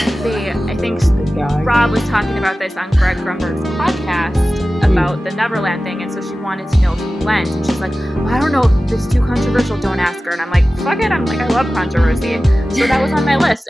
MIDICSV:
0, 0, Header, 1, 6, 480
1, 0, Start_track
1, 0, Tempo, 952381
1, 1474, Time_signature, 4, 2, 24, 8
1, 6829, End_track
2, 0, Start_track
2, 0, Title_t, "String machine"
2, 0, Program_c, 0, 50
2, 0, Note_on_c, 0, 56, 79
2, 0, Note_on_c, 0, 65, 84
2, 0, Note_on_c, 0, 79, 79
2, 0, Note_on_c, 0, 87, 93
2, 503, Note_off_c, 0, 87, 0
2, 504, Note_off_c, 0, 56, 0
2, 504, Note_off_c, 0, 65, 0
2, 513, Note_on_c, 0, 65, 86
2, 513, Note_on_c, 0, 70, 79
2, 513, Note_on_c, 0, 86, 92
2, 1226, Note_off_c, 0, 70, 0
2, 1226, Note_off_c, 0, 86, 0
2, 1234, Note_on_c, 0, 56, 76
2, 1234, Note_on_c, 0, 87, 92
2, 2414, Note_off_c, 0, 65, 0
2, 2422, Note_off_c, 0, 56, 0
2, 2422, Note_off_c, 0, 87, 0
2, 2433, Note_on_c, 0, 51, 78
2, 2433, Note_on_c, 0, 70, 75
2, 2433, Note_on_c, 0, 86, 89
2, 2893, Note_off_c, 0, 79, 0
2, 2908, Note_off_c, 0, 86, 0
2, 2909, Note_off_c, 0, 51, 0
2, 2909, Note_off_c, 0, 70, 0
2, 3392, Note_on_c, 0, 56, 79
2, 3392, Note_on_c, 0, 79, 77
2, 3392, Note_on_c, 0, 87, 97
2, 3393, Note_on_c, 0, 65, 90
2, 4343, Note_off_c, 0, 56, 0
2, 4343, Note_off_c, 0, 87, 0
2, 4351, Note_on_c, 0, 70, 82
2, 4352, Note_on_c, 0, 86, 95
2, 5065, Note_off_c, 0, 70, 0
2, 5066, Note_off_c, 0, 86, 0
2, 5074, Note_on_c, 0, 56, 77
2, 5074, Note_on_c, 0, 87, 92
2, 6253, Note_off_c, 0, 65, 0
2, 6262, Note_off_c, 0, 56, 0
2, 6262, Note_off_c, 0, 87, 0
2, 6271, Note_on_c, 0, 51, 90
2, 6272, Note_on_c, 0, 70, 84
2, 6272, Note_on_c, 0, 86, 97
2, 6829, Note_off_c, 0, 51, 0
2, 6829, Note_off_c, 0, 70, 0
2, 6829, Note_off_c, 0, 79, 0
2, 6829, Note_off_c, 0, 86, 0
2, 6829, End_track
3, 0, Start_track
3, 0, Title_t, "Lead electric guitar"
3, 0, Program_c, 1, 29
3, 881, Note_on_c, 1, 62, 86
3, 1095, Note_off_c, 1, 62, 0
3, 1118, Note_on_c, 1, 67, 92
3, 1283, Note_off_c, 1, 67, 0
3, 1838, Note_on_c, 1, 63, 88
3, 2124, Note_off_c, 1, 63, 0
3, 2195, Note_on_c, 1, 68, 84
3, 2484, Note_off_c, 1, 68, 0
3, 4716, Note_on_c, 1, 62, 91
3, 4932, Note_off_c, 1, 62, 0
3, 4957, Note_on_c, 1, 67, 91
3, 5123, Note_off_c, 1, 67, 0
3, 5677, Note_on_c, 1, 63, 88
3, 5964, Note_off_c, 1, 63, 0
3, 6033, Note_on_c, 1, 58, 87
3, 6113, Note_off_c, 1, 58, 0
3, 6158, Note_on_c, 1, 58, 77
3, 6232, Note_off_c, 1, 58, 0
3, 6515, Note_on_c, 1, 55, 95
3, 6614, Note_off_c, 1, 55, 0
3, 6640, Note_on_c, 1, 55, 89
3, 6829, Note_off_c, 1, 55, 0
3, 6829, End_track
4, 0, Start_track
4, 0, Title_t, "Electric grand piano"
4, 0, Program_c, 2, 2
4, 0, Note_on_c, 2, 53, 79
4, 0, Note_on_c, 2, 56, 69
4, 0, Note_on_c, 2, 60, 72
4, 0, Note_on_c, 2, 63, 71
4, 0, Note_on_c, 2, 67, 86
4, 242, Note_off_c, 2, 53, 0
4, 244, Note_off_c, 2, 56, 0
4, 246, Note_off_c, 2, 60, 0
4, 248, Note_off_c, 2, 63, 0
4, 250, Note_off_c, 2, 67, 0
4, 270, Note_on_c, 2, 53, 73
4, 271, Note_on_c, 2, 56, 70
4, 274, Note_on_c, 2, 60, 69
4, 275, Note_on_c, 2, 63, 70
4, 277, Note_on_c, 2, 67, 86
4, 484, Note_off_c, 2, 53, 0
4, 485, Note_off_c, 2, 56, 0
4, 486, Note_off_c, 2, 60, 0
4, 487, Note_off_c, 2, 63, 0
4, 488, Note_off_c, 2, 67, 0
4, 511, Note_on_c, 2, 53, 80
4, 512, Note_on_c, 2, 55, 73
4, 515, Note_on_c, 2, 58, 74
4, 516, Note_on_c, 2, 62, 71
4, 518, Note_on_c, 2, 67, 89
4, 847, Note_off_c, 2, 53, 0
4, 848, Note_off_c, 2, 55, 0
4, 849, Note_off_c, 2, 58, 0
4, 850, Note_off_c, 2, 62, 0
4, 851, Note_off_c, 2, 67, 0
4, 874, Note_on_c, 2, 53, 95
4, 876, Note_on_c, 2, 55, 88
4, 878, Note_on_c, 2, 58, 84
4, 880, Note_on_c, 2, 62, 86
4, 882, Note_on_c, 2, 67, 100
4, 1218, Note_off_c, 2, 53, 0
4, 1219, Note_off_c, 2, 55, 0
4, 1219, Note_off_c, 2, 58, 0
4, 1220, Note_off_c, 2, 62, 0
4, 1221, Note_off_c, 2, 67, 0
4, 1591, Note_on_c, 2, 53, 80
4, 1595, Note_on_c, 2, 56, 76
4, 1599, Note_on_c, 2, 60, 71
4, 1603, Note_on_c, 2, 63, 74
4, 1606, Note_on_c, 2, 67, 88
4, 2162, Note_off_c, 2, 53, 0
4, 2164, Note_off_c, 2, 56, 0
4, 2166, Note_off_c, 2, 60, 0
4, 2168, Note_off_c, 2, 63, 0
4, 2170, Note_off_c, 2, 67, 0
4, 2189, Note_on_c, 2, 53, 75
4, 2191, Note_on_c, 2, 56, 73
4, 2193, Note_on_c, 2, 60, 70
4, 2195, Note_on_c, 2, 63, 72
4, 2197, Note_on_c, 2, 79, 83
4, 2404, Note_off_c, 2, 53, 0
4, 2404, Note_off_c, 2, 56, 0
4, 2405, Note_off_c, 2, 60, 0
4, 2406, Note_off_c, 2, 63, 0
4, 2408, Note_off_c, 2, 79, 0
4, 2428, Note_on_c, 2, 51, 81
4, 2431, Note_on_c, 2, 55, 75
4, 2433, Note_on_c, 2, 58, 76
4, 2434, Note_on_c, 2, 62, 74
4, 2436, Note_on_c, 2, 67, 92
4, 2766, Note_off_c, 2, 51, 0
4, 2767, Note_off_c, 2, 55, 0
4, 2768, Note_off_c, 2, 58, 0
4, 2769, Note_off_c, 2, 62, 0
4, 2770, Note_off_c, 2, 67, 0
4, 2791, Note_on_c, 2, 51, 90
4, 2795, Note_on_c, 2, 55, 87
4, 2799, Note_on_c, 2, 58, 85
4, 2803, Note_on_c, 2, 62, 85
4, 2806, Note_on_c, 2, 67, 104
4, 3376, Note_off_c, 2, 51, 0
4, 3378, Note_off_c, 2, 55, 0
4, 3380, Note_off_c, 2, 58, 0
4, 3382, Note_off_c, 2, 62, 0
4, 3384, Note_off_c, 2, 67, 0
4, 3510, Note_on_c, 2, 53, 83
4, 3514, Note_on_c, 2, 56, 75
4, 3518, Note_on_c, 2, 60, 75
4, 3521, Note_on_c, 2, 63, 75
4, 3526, Note_on_c, 2, 67, 88
4, 4082, Note_off_c, 2, 53, 0
4, 4084, Note_off_c, 2, 56, 0
4, 4086, Note_off_c, 2, 60, 0
4, 4087, Note_off_c, 2, 63, 0
4, 4090, Note_off_c, 2, 67, 0
4, 4109, Note_on_c, 2, 53, 79
4, 4111, Note_on_c, 2, 56, 73
4, 4112, Note_on_c, 2, 60, 69
4, 4114, Note_on_c, 2, 63, 71
4, 4116, Note_on_c, 2, 67, 86
4, 4324, Note_off_c, 2, 53, 0
4, 4325, Note_off_c, 2, 56, 0
4, 4325, Note_off_c, 2, 60, 0
4, 4326, Note_off_c, 2, 63, 0
4, 4327, Note_off_c, 2, 67, 0
4, 4349, Note_on_c, 2, 53, 84
4, 4351, Note_on_c, 2, 55, 77
4, 4354, Note_on_c, 2, 58, 76
4, 4355, Note_on_c, 2, 62, 76
4, 4358, Note_on_c, 2, 67, 95
4, 4686, Note_off_c, 2, 53, 0
4, 4687, Note_off_c, 2, 55, 0
4, 4689, Note_off_c, 2, 58, 0
4, 4689, Note_off_c, 2, 62, 0
4, 4691, Note_off_c, 2, 67, 0
4, 4714, Note_on_c, 2, 53, 90
4, 4716, Note_on_c, 2, 55, 80
4, 4718, Note_on_c, 2, 58, 83
4, 4720, Note_on_c, 2, 62, 82
4, 4722, Note_on_c, 2, 67, 101
4, 4820, Note_off_c, 2, 53, 0
4, 4821, Note_off_c, 2, 55, 0
4, 4822, Note_off_c, 2, 58, 0
4, 4823, Note_off_c, 2, 62, 0
4, 4824, Note_off_c, 2, 67, 0
4, 5430, Note_on_c, 2, 53, 82
4, 5435, Note_on_c, 2, 56, 75
4, 5438, Note_on_c, 2, 60, 75
4, 5442, Note_on_c, 2, 63, 76
4, 5446, Note_on_c, 2, 67, 91
4, 6002, Note_off_c, 2, 53, 0
4, 6004, Note_off_c, 2, 56, 0
4, 6006, Note_off_c, 2, 60, 0
4, 6008, Note_off_c, 2, 63, 0
4, 6010, Note_off_c, 2, 67, 0
4, 6028, Note_on_c, 2, 53, 79
4, 6031, Note_on_c, 2, 56, 71
4, 6032, Note_on_c, 2, 60, 71
4, 6034, Note_on_c, 2, 63, 72
4, 6036, Note_on_c, 2, 67, 88
4, 6243, Note_off_c, 2, 53, 0
4, 6245, Note_off_c, 2, 56, 0
4, 6245, Note_off_c, 2, 60, 0
4, 6246, Note_off_c, 2, 63, 0
4, 6247, Note_off_c, 2, 67, 0
4, 6269, Note_on_c, 2, 51, 83
4, 6271, Note_on_c, 2, 55, 78
4, 6273, Note_on_c, 2, 58, 77
4, 6275, Note_on_c, 2, 62, 78
4, 6277, Note_on_c, 2, 67, 93
4, 6606, Note_off_c, 2, 51, 0
4, 6607, Note_off_c, 2, 55, 0
4, 6608, Note_off_c, 2, 58, 0
4, 6609, Note_off_c, 2, 62, 0
4, 6610, Note_off_c, 2, 67, 0
4, 6634, Note_on_c, 2, 51, 90
4, 6636, Note_on_c, 2, 55, 86
4, 6639, Note_on_c, 2, 58, 83
4, 6640, Note_on_c, 2, 62, 86
4, 6642, Note_on_c, 2, 67, 100
4, 6740, Note_off_c, 2, 51, 0
4, 6741, Note_off_c, 2, 55, 0
4, 6742, Note_off_c, 2, 58, 0
4, 6743, Note_off_c, 2, 62, 0
4, 6744, Note_off_c, 2, 67, 0
4, 6829, End_track
5, 0, Start_track
5, 0, Title_t, "Fretless electric bass"
5, 0, Program_c, 3, 35
5, 35, Note_on_c, 3, 38, 85
5, 275, Note_on_c, 3, 29, 79
5, 282, Note_off_c, 3, 38, 0
5, 375, Note_off_c, 3, 29, 0
5, 398, Note_on_c, 3, 41, 78
5, 492, Note_off_c, 3, 41, 0
5, 513, Note_on_c, 3, 31, 78
5, 709, Note_off_c, 3, 31, 0
5, 755, Note_on_c, 3, 31, 87
5, 1081, Note_off_c, 3, 31, 0
5, 1119, Note_on_c, 3, 36, 101
5, 1212, Note_off_c, 3, 36, 0
5, 1473, Note_on_c, 3, 29, 95
5, 1574, Note_off_c, 3, 29, 0
5, 1713, Note_on_c, 3, 39, 77
5, 1954, Note_off_c, 3, 39, 0
5, 1954, Note_on_c, 3, 38, 80
5, 2193, Note_on_c, 3, 29, 78
5, 2201, Note_off_c, 3, 38, 0
5, 2294, Note_off_c, 3, 29, 0
5, 2319, Note_on_c, 3, 41, 81
5, 2412, Note_off_c, 3, 41, 0
5, 2432, Note_on_c, 3, 39, 97
5, 2534, Note_off_c, 3, 39, 0
5, 3393, Note_on_c, 3, 29, 93
5, 3494, Note_off_c, 3, 29, 0
5, 3633, Note_on_c, 3, 39, 80
5, 3873, Note_off_c, 3, 39, 0
5, 3873, Note_on_c, 3, 38, 82
5, 4113, Note_on_c, 3, 29, 81
5, 4121, Note_off_c, 3, 38, 0
5, 4214, Note_off_c, 3, 29, 0
5, 4238, Note_on_c, 3, 41, 80
5, 4331, Note_off_c, 3, 41, 0
5, 4352, Note_on_c, 3, 31, 79
5, 4549, Note_off_c, 3, 31, 0
5, 4593, Note_on_c, 3, 31, 89
5, 4920, Note_off_c, 3, 31, 0
5, 4958, Note_on_c, 3, 36, 105
5, 5051, Note_off_c, 3, 36, 0
5, 5313, Note_on_c, 3, 29, 99
5, 5414, Note_off_c, 3, 29, 0
5, 5553, Note_on_c, 3, 39, 77
5, 5792, Note_off_c, 3, 39, 0
5, 5792, Note_on_c, 3, 38, 83
5, 6033, Note_on_c, 3, 29, 83
5, 6041, Note_off_c, 3, 38, 0
5, 6135, Note_off_c, 3, 29, 0
5, 6157, Note_on_c, 3, 41, 80
5, 6273, Note_off_c, 3, 41, 0
5, 6273, Note_on_c, 3, 39, 102
5, 6469, Note_off_c, 3, 39, 0
5, 6512, Note_on_c, 3, 39, 105
5, 6829, Note_off_c, 3, 39, 0
5, 6829, End_track
6, 0, Start_track
6, 0, Title_t, "Drums"
6, 35, Note_on_c, 9, 42, 96
6, 36, Note_on_c, 9, 38, 100
6, 86, Note_off_c, 9, 38, 0
6, 86, Note_off_c, 9, 42, 0
6, 162, Note_on_c, 9, 42, 55
6, 212, Note_off_c, 9, 42, 0
6, 397, Note_on_c, 9, 42, 49
6, 447, Note_off_c, 9, 42, 0
6, 513, Note_on_c, 9, 36, 110
6, 514, Note_on_c, 9, 42, 97
6, 563, Note_off_c, 9, 36, 0
6, 564, Note_off_c, 9, 42, 0
6, 638, Note_on_c, 9, 42, 49
6, 689, Note_off_c, 9, 42, 0
6, 753, Note_on_c, 9, 42, 70
6, 803, Note_off_c, 9, 42, 0
6, 878, Note_on_c, 9, 42, 55
6, 929, Note_off_c, 9, 42, 0
6, 986, Note_on_c, 9, 42, 95
6, 992, Note_on_c, 9, 38, 108
6, 1037, Note_off_c, 9, 42, 0
6, 1042, Note_off_c, 9, 38, 0
6, 1117, Note_on_c, 9, 42, 49
6, 1167, Note_off_c, 9, 42, 0
6, 1236, Note_on_c, 9, 42, 78
6, 1286, Note_off_c, 9, 42, 0
6, 1361, Note_on_c, 9, 42, 53
6, 1411, Note_off_c, 9, 42, 0
6, 1473, Note_on_c, 9, 36, 111
6, 1477, Note_on_c, 9, 42, 102
6, 1523, Note_off_c, 9, 36, 0
6, 1527, Note_off_c, 9, 42, 0
6, 1600, Note_on_c, 9, 42, 51
6, 1651, Note_off_c, 9, 42, 0
6, 1713, Note_on_c, 9, 42, 76
6, 1715, Note_on_c, 9, 38, 30
6, 1763, Note_off_c, 9, 42, 0
6, 1766, Note_off_c, 9, 38, 0
6, 1841, Note_on_c, 9, 42, 50
6, 1891, Note_off_c, 9, 42, 0
6, 1954, Note_on_c, 9, 38, 113
6, 1955, Note_on_c, 9, 42, 94
6, 2005, Note_off_c, 9, 38, 0
6, 2005, Note_off_c, 9, 42, 0
6, 2081, Note_on_c, 9, 42, 51
6, 2132, Note_off_c, 9, 42, 0
6, 2190, Note_on_c, 9, 42, 54
6, 2193, Note_on_c, 9, 36, 57
6, 2241, Note_off_c, 9, 42, 0
6, 2243, Note_off_c, 9, 36, 0
6, 2317, Note_on_c, 9, 42, 57
6, 2367, Note_off_c, 9, 42, 0
6, 2432, Note_on_c, 9, 36, 115
6, 2434, Note_on_c, 9, 42, 98
6, 2483, Note_off_c, 9, 36, 0
6, 2485, Note_off_c, 9, 42, 0
6, 2559, Note_on_c, 9, 42, 51
6, 2610, Note_off_c, 9, 42, 0
6, 2672, Note_on_c, 9, 42, 77
6, 2723, Note_off_c, 9, 42, 0
6, 2799, Note_on_c, 9, 42, 53
6, 2849, Note_off_c, 9, 42, 0
6, 3390, Note_on_c, 9, 49, 92
6, 3391, Note_on_c, 9, 42, 107
6, 3392, Note_on_c, 9, 36, 113
6, 3392, Note_on_c, 9, 54, 50
6, 3440, Note_off_c, 9, 49, 0
6, 3441, Note_off_c, 9, 42, 0
6, 3443, Note_off_c, 9, 36, 0
6, 3443, Note_off_c, 9, 54, 0
6, 3519, Note_on_c, 9, 42, 57
6, 3522, Note_on_c, 9, 54, 29
6, 3570, Note_off_c, 9, 42, 0
6, 3573, Note_off_c, 9, 54, 0
6, 3633, Note_on_c, 9, 42, 72
6, 3683, Note_off_c, 9, 42, 0
6, 3755, Note_on_c, 9, 54, 60
6, 3758, Note_on_c, 9, 42, 59
6, 3805, Note_off_c, 9, 54, 0
6, 3808, Note_off_c, 9, 42, 0
6, 3873, Note_on_c, 9, 42, 100
6, 3873, Note_on_c, 9, 54, 49
6, 3874, Note_on_c, 9, 38, 114
6, 3923, Note_off_c, 9, 54, 0
6, 3924, Note_off_c, 9, 42, 0
6, 3925, Note_off_c, 9, 38, 0
6, 3993, Note_on_c, 9, 42, 57
6, 4000, Note_on_c, 9, 54, 31
6, 4044, Note_off_c, 9, 42, 0
6, 4050, Note_off_c, 9, 54, 0
6, 4238, Note_on_c, 9, 42, 60
6, 4240, Note_on_c, 9, 54, 61
6, 4288, Note_off_c, 9, 42, 0
6, 4290, Note_off_c, 9, 54, 0
6, 4349, Note_on_c, 9, 42, 107
6, 4351, Note_on_c, 9, 54, 48
6, 4352, Note_on_c, 9, 36, 126
6, 4399, Note_off_c, 9, 42, 0
6, 4401, Note_off_c, 9, 54, 0
6, 4403, Note_off_c, 9, 36, 0
6, 4473, Note_on_c, 9, 54, 29
6, 4477, Note_on_c, 9, 42, 62
6, 4523, Note_off_c, 9, 54, 0
6, 4528, Note_off_c, 9, 42, 0
6, 4592, Note_on_c, 9, 42, 80
6, 4593, Note_on_c, 9, 36, 61
6, 4642, Note_off_c, 9, 42, 0
6, 4643, Note_off_c, 9, 36, 0
6, 4715, Note_on_c, 9, 42, 55
6, 4718, Note_on_c, 9, 54, 54
6, 4765, Note_off_c, 9, 42, 0
6, 4769, Note_off_c, 9, 54, 0
6, 4831, Note_on_c, 9, 38, 123
6, 4833, Note_on_c, 9, 42, 93
6, 4837, Note_on_c, 9, 54, 51
6, 4881, Note_off_c, 9, 38, 0
6, 4884, Note_off_c, 9, 42, 0
6, 4887, Note_off_c, 9, 54, 0
6, 4959, Note_on_c, 9, 54, 31
6, 4960, Note_on_c, 9, 42, 57
6, 5009, Note_off_c, 9, 54, 0
6, 5010, Note_off_c, 9, 42, 0
6, 5071, Note_on_c, 9, 42, 86
6, 5121, Note_off_c, 9, 42, 0
6, 5197, Note_on_c, 9, 42, 55
6, 5199, Note_on_c, 9, 54, 51
6, 5247, Note_off_c, 9, 42, 0
6, 5249, Note_off_c, 9, 54, 0
6, 5312, Note_on_c, 9, 54, 44
6, 5313, Note_on_c, 9, 36, 116
6, 5313, Note_on_c, 9, 42, 89
6, 5362, Note_off_c, 9, 54, 0
6, 5363, Note_off_c, 9, 36, 0
6, 5364, Note_off_c, 9, 42, 0
6, 5438, Note_on_c, 9, 42, 59
6, 5438, Note_on_c, 9, 54, 28
6, 5488, Note_off_c, 9, 42, 0
6, 5488, Note_off_c, 9, 54, 0
6, 5552, Note_on_c, 9, 42, 83
6, 5603, Note_off_c, 9, 42, 0
6, 5678, Note_on_c, 9, 54, 51
6, 5679, Note_on_c, 9, 42, 58
6, 5728, Note_off_c, 9, 54, 0
6, 5730, Note_off_c, 9, 42, 0
6, 5794, Note_on_c, 9, 38, 112
6, 5795, Note_on_c, 9, 54, 50
6, 5796, Note_on_c, 9, 42, 108
6, 5845, Note_off_c, 9, 38, 0
6, 5846, Note_off_c, 9, 42, 0
6, 5846, Note_off_c, 9, 54, 0
6, 5921, Note_on_c, 9, 42, 59
6, 5921, Note_on_c, 9, 54, 29
6, 5971, Note_off_c, 9, 42, 0
6, 5971, Note_off_c, 9, 54, 0
6, 6033, Note_on_c, 9, 36, 64
6, 6083, Note_off_c, 9, 36, 0
6, 6156, Note_on_c, 9, 42, 57
6, 6158, Note_on_c, 9, 54, 52
6, 6206, Note_off_c, 9, 42, 0
6, 6208, Note_off_c, 9, 54, 0
6, 6271, Note_on_c, 9, 42, 112
6, 6273, Note_on_c, 9, 36, 125
6, 6273, Note_on_c, 9, 54, 49
6, 6322, Note_off_c, 9, 42, 0
6, 6323, Note_off_c, 9, 36, 0
6, 6324, Note_off_c, 9, 54, 0
6, 6402, Note_on_c, 9, 42, 53
6, 6402, Note_on_c, 9, 54, 27
6, 6452, Note_off_c, 9, 42, 0
6, 6452, Note_off_c, 9, 54, 0
6, 6516, Note_on_c, 9, 42, 85
6, 6566, Note_off_c, 9, 42, 0
6, 6637, Note_on_c, 9, 42, 58
6, 6638, Note_on_c, 9, 54, 53
6, 6687, Note_off_c, 9, 42, 0
6, 6688, Note_off_c, 9, 54, 0
6, 6754, Note_on_c, 9, 42, 94
6, 6755, Note_on_c, 9, 38, 127
6, 6756, Note_on_c, 9, 54, 48
6, 6805, Note_off_c, 9, 38, 0
6, 6805, Note_off_c, 9, 42, 0
6, 6806, Note_off_c, 9, 54, 0
6, 6829, End_track
0, 0, End_of_file